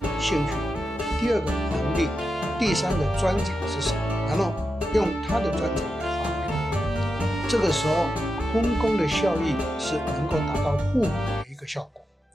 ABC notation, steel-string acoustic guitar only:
X:1
M:4/4
L:1/8
Q:1/4=126
K:Dm
V:1 name="Steel-string acoustic guitar"
[E,G,^CE]4 z2 [F,A,DE] [F,A,DE] | [D,A,CF]4 z2 [G,B,DG] [G,B,DG] | [E,G,^CE]4 z2 [F,A,DE] [F,A,DE] | [D,A,CF]4 z2 [G,B,DG] [G,B,DG] |
[E,G,^CE]4 z2 [F,A,DE] [F,A,DE] | [D,A,CF]4 z2 [G,B,DG] [G,B,DG] |]